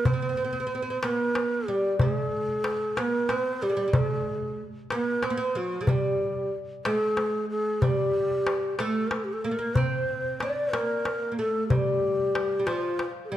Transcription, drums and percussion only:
0.05 darbuka dum
1.03 darbuka tek
1.35 darbuka tek
1.68 darbuka ka
1.84 darbuka ka
1.99 darbuka dum
2.64 darbuka tek
2.97 darbuka tek
3.29 darbuka tek
3.93 darbuka dum
4.90 darbuka tek
5.23 darbuka tek
5.87 darbuka dum
6.85 darbuka tek
7.17 darbuka tek
7.82 darbuka dum
8.47 darbuka tek
8.79 darbuka tek
9.11 darbuka tek
9.44 darbuka ka
9.60 darbuka ka
9.75 darbuka dum
10.40 darbuka tek
10.73 darbuka tek
11.05 darbuka tek
11.70 darbuka dum
12.35 darbuka tek
12.67 darbuka tek
12.99 darbuka tek

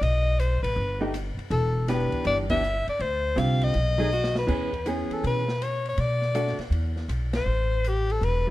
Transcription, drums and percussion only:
0.03 ride
0.39 hi-hat pedal, ride
0.64 ride
1.14 cross-stick, hi-hat pedal, ride
1.39 ride
1.51 ride
1.88 snare, hi-hat pedal, ride
2.12 kick, ride
2.25 ride
2.50 kick, crash
2.63 hi-hat pedal
2.88 ride
3.00 ride
3.38 hi-hat pedal, ride
3.61 ride
3.74 ride
4.12 hi-hat pedal
4.24 snare
4.35 snare
4.48 kick, crash
4.73 kick, ride
4.86 hi-hat pedal, ride
5.11 ride
5.24 ride
5.48 snare
5.62 cross-stick, hi-hat pedal, ride
5.85 ride
5.97 ride
6.22 snare
6.35 hi-hat pedal, ride
6.47 snare
6.59 snare, ride
6.72 ride
6.96 snare
7.09 cross-stick, hi-hat pedal, ride
7.33 snare, ride
7.84 hi-hat pedal, ride
8.10 ride
8.23 ride

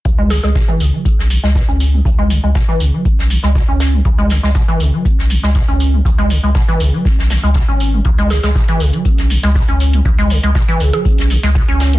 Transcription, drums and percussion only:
0.05 kick, closed hi-hat
0.30 snare, closed hi-hat, open hi-hat
0.43 snare
0.55 kick, snare, closed hi-hat
0.67 closed hi-hat
0.80 closed hi-hat, open hi-hat
1.05 kick, closed hi-hat
1.19 snare
1.30 closed hi-hat, open hi-hat
1.44 snare
1.55 kick, snare, closed hi-hat
1.69 closed hi-hat
1.80 closed hi-hat, open hi-hat
2.05 kick, closed hi-hat
2.30 closed hi-hat, open hi-hat
2.55 kick, snare, closed hi-hat
2.80 closed hi-hat, open hi-hat
3.05 kick, closed hi-hat
3.19 snare
3.30 closed hi-hat, open hi-hat
3.43 snare
3.55 kick, snare, closed hi-hat
3.80 snare, closed hi-hat, open hi-hat
4.05 kick, closed hi-hat
4.30 snare, closed hi-hat, open hi-hat
4.44 snare
4.55 kick, snare, closed hi-hat
4.69 closed hi-hat
4.80 closed hi-hat, open hi-hat
5.05 kick, closed hi-hat
5.19 snare
5.30 closed hi-hat, open hi-hat
5.43 snare
5.55 kick, snare, closed hi-hat
5.68 closed hi-hat
5.80 closed hi-hat, open hi-hat
6.05 kick, closed hi-hat
6.30 closed hi-hat, open hi-hat
6.55 kick, snare, closed hi-hat
6.80 closed hi-hat, open hi-hat
7.05 kick, snare, closed hi-hat
7.19 snare
7.30 snare, closed hi-hat, open hi-hat
7.44 closed hi-hat
7.54 kick, snare, closed hi-hat
7.80 closed hi-hat, open hi-hat
8.05 kick, closed hi-hat
8.18 closed hi-hat
8.30 snare, closed hi-hat, open hi-hat
8.43 snare, closed hi-hat
8.55 kick, snare, closed hi-hat
8.68 closed hi-hat
8.80 closed hi-hat, open hi-hat
8.93 closed hi-hat
9.05 kick, closed hi-hat
9.18 snare, closed hi-hat
9.30 closed hi-hat, open hi-hat
9.43 snare, closed hi-hat
9.55 kick, snare, closed hi-hat
9.68 closed hi-hat
9.80 closed hi-hat, open hi-hat
9.93 closed hi-hat
10.05 kick, closed hi-hat
10.18 closed hi-hat
10.30 closed hi-hat, open hi-hat
10.43 closed hi-hat
10.55 kick, snare, closed hi-hat
10.68 closed hi-hat
10.80 closed hi-hat, open hi-hat
10.93 closed hi-hat
11.05 kick, closed hi-hat
11.18 snare, closed hi-hat
11.30 closed hi-hat, open hi-hat
11.43 snare, closed hi-hat
11.55 kick, snare, closed hi-hat
11.68 closed hi-hat
11.80 snare, closed hi-hat, open hi-hat
11.93 closed hi-hat

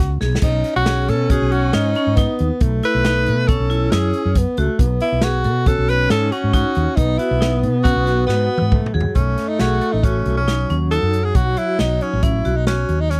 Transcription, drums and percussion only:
0.21 snare
0.35 snare
0.42 kick, closed hi-hat, crash
0.64 snare, closed hi-hat
0.86 snare, closed hi-hat
1.08 snare, closed hi-hat
1.30 kick, closed hi-hat
1.52 closed hi-hat
1.73 snare, closed hi-hat
1.95 closed hi-hat
2.17 kick, snare, closed hi-hat
2.39 closed hi-hat
2.61 kick, closed hi-hat
2.83 snare, closed hi-hat
3.05 snare, closed hi-hat
3.26 closed hi-hat
3.48 kick, closed hi-hat
3.71 closed hi-hat
3.92 snare, closed hi-hat
4.13 closed hi-hat
4.35 kick, closed hi-hat
4.57 closed hi-hat
4.79 kick, closed hi-hat
5.00 closed hi-hat
5.21 snare, closed hi-hat
5.44 closed hi-hat
5.66 kick, closed hi-hat
5.89 snare, closed hi-hat
6.10 snare, closed hi-hat
6.32 closed hi-hat
6.53 kick, closed hi-hat
6.75 closed hi-hat
6.97 kick, closed hi-hat
7.19 closed hi-hat
7.42 snare, closed hi-hat
7.63 closed hi-hat
7.85 kick, closed hi-hat
8.07 snare, closed hi-hat
8.29 snare
8.58 high tom
8.72 kick, mid tom
8.86 mid tom
9.00 floor tom
9.15 kick, closed hi-hat
9.38 snare, closed hi-hat
9.59 snare, closed hi-hat
9.81 closed hi-hat
10.03 kick, closed hi-hat
10.25 closed hi-hat
10.48 snare, closed hi-hat
10.70 closed hi-hat
10.91 closed hi-hat
11.13 closed hi-hat
11.35 kick, closed hi-hat
11.57 closed hi-hat
11.79 snare, closed hi-hat
12.01 closed hi-hat
12.23 kick, closed hi-hat
12.45 closed hi-hat
12.67 snare, closed hi-hat
12.89 closed hi-hat
13.11 snare, closed hi-hat

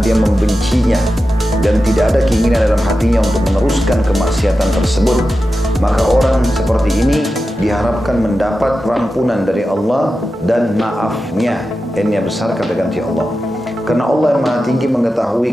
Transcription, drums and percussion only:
0.03 snare, open hi-hat, shaker
0.15 snare, closed hi-hat
0.26 kick, closed hi-hat, shaker
0.38 snare, closed hi-hat
0.49 open hi-hat, shaker
0.61 snare, closed hi-hat
0.72 kick, snare, closed hi-hat, shaker
0.84 closed hi-hat
0.95 open hi-hat
1.06 snare, closed hi-hat
1.17 kick, closed hi-hat, shaker
1.29 closed hi-hat
1.40 snare, open hi-hat, shaker
1.52 closed hi-hat
1.63 kick, snare, closed hi-hat, shaker
1.75 closed hi-hat
1.86 snare, open hi-hat, shaker
1.98 snare, closed hi-hat
2.09 kick, closed hi-hat, shaker
2.21 snare, closed hi-hat
2.32 kick, snare, open hi-hat, shaker
2.44 closed hi-hat
2.55 kick, snare, closed hi-hat, shaker
2.67 closed hi-hat
2.78 snare, open hi-hat, shaker
2.90 closed hi-hat
3.01 kick, closed hi-hat, shaker
3.13 closed hi-hat
3.24 open hi-hat, shaker
3.35 closed hi-hat
3.46 kick, snare, closed hi-hat, shaker
3.58 closed hi-hat
3.69 snare, open hi-hat, shaker
3.81 snare, closed hi-hat
3.92 kick, closed hi-hat, shaker
4.04 snare, closed hi-hat
4.15 open hi-hat, shaker
4.27 snare, closed hi-hat
4.38 kick, snare, closed hi-hat, shaker
4.50 closed hi-hat
4.61 snare, open hi-hat, shaker
4.73 snare, closed hi-hat, shaker
4.84 kick, snare, closed hi-hat, shaker
4.96 closed hi-hat
5.07 snare, open hi-hat, shaker
5.19 closed hi-hat
5.30 kick, snare, closed hi-hat, shaker
5.42 closed hi-hat
5.53 snare, open hi-hat, shaker
5.64 snare, closed hi-hat
5.75 kick, closed hi-hat, shaker
5.87 snare, closed hi-hat
5.98 kick, snare, open hi-hat, shaker
6.10 closed hi-hat
6.21 kick, snare, closed hi-hat, shaker
6.33 closed hi-hat
6.44 snare, open hi-hat, shaker
6.56 closed hi-hat
6.67 kick, closed hi-hat, shaker
6.79 closed hi-hat
6.90 open hi-hat, shaker
7.02 closed hi-hat
7.13 snare, closed hi-hat, shaker
7.25 snare, closed hi-hat, shaker
7.36 snare, open hi-hat, shaker
7.48 snare, closed hi-hat
8.96 snare
10.79 snare
12.62 snare
14.46 snare

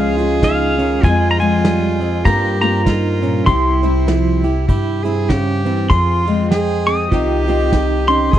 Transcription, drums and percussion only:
0.18 ride
0.43 kick, snare, ride
0.79 ride
1.03 kick, ride
1.39 ride
1.65 snare, ride
2.01 ride
2.26 kick, ride
2.62 ride
2.86 kick, snare, ride
3.23 ride
3.47 kick, ride
3.83 ride
4.08 snare, ride
4.44 ride
4.69 kick, ride
5.05 ride
5.30 kick, snare, ride
5.66 ride
5.90 kick, ride
6.27 ride
6.51 snare, ride
6.88 ride
7.12 kick, ride
7.48 ride
7.72 kick, snare, ride
8.09 ride
8.33 kick, ride

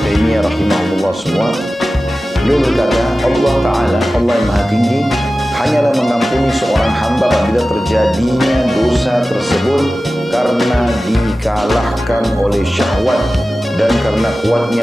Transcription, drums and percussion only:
0.15 kick, closed hi-hat
0.43 closed hi-hat
0.70 snare, closed hi-hat
0.85 closed hi-hat
0.98 closed hi-hat
1.26 closed hi-hat
1.53 closed hi-hat
1.68 closed hi-hat
1.81 snare, closed hi-hat
1.95 kick
2.08 open hi-hat
2.36 kick, closed hi-hat
2.50 closed hi-hat
2.64 closed hi-hat
2.77 closed hi-hat
2.91 snare, closed hi-hat
3.05 closed hi-hat
3.19 closed hi-hat
3.34 snare
3.46 closed hi-hat
3.74 closed hi-hat
3.87 closed hi-hat
4.01 snare, closed hi-hat
4.15 kick
4.29 open hi-hat
4.56 kick, closed hi-hat
4.84 closed hi-hat
5.11 snare, closed hi-hat
5.25 closed hi-hat
5.38 open hi-hat
5.66 closed hi-hat
5.94 closed hi-hat
6.07 closed hi-hat
6.21 snare, closed hi-hat
6.49 open hi-hat
6.64 snare
6.76 kick, closed hi-hat
6.89 closed hi-hat
7.03 closed hi-hat
7.17 closed hi-hat
7.31 snare, closed hi-hat
7.45 closed hi-hat
7.58 closed hi-hat
7.86 closed hi-hat
8.13 closed hi-hat
8.27 closed hi-hat
8.41 snare, closed hi-hat
8.54 kick
8.68 open hi-hat
8.95 kick, closed hi-hat
9.23 closed hi-hat
9.51 snare, closed hi-hat
9.64 closed hi-hat
9.78 closed hi-hat
10.05 closed hi-hat
10.32 closed hi-hat
10.46 closed hi-hat
10.60 snare, closed hi-hat
10.74 kick
10.87 open hi-hat
11.15 kick, closed hi-hat
11.29 closed hi-hat
11.42 closed hi-hat
11.56 snare, closed hi-hat
11.69 snare, closed hi-hat
11.83 closed hi-hat
11.97 closed hi-hat
12.24 closed hi-hat
12.52 closed hi-hat
12.66 closed hi-hat
12.79 snare, closed hi-hat
12.93 kick
13.07 open hi-hat
13.34 kick, closed hi-hat
13.62 closed hi-hat
13.89 snare, closed hi-hat
14.03 closed hi-hat
14.17 open hi-hat
14.45 closed hi-hat
14.72 closed hi-hat

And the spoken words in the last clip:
Taimiyah rahimahumullah semua Beliau berkata, Allah Ta'ala, Allah yang maha tinggi, hanyalah mengampuni seorang hamba apabila terjadinya dosa tersebut karena dikalahkan oleh syahwat dan karena kuatnya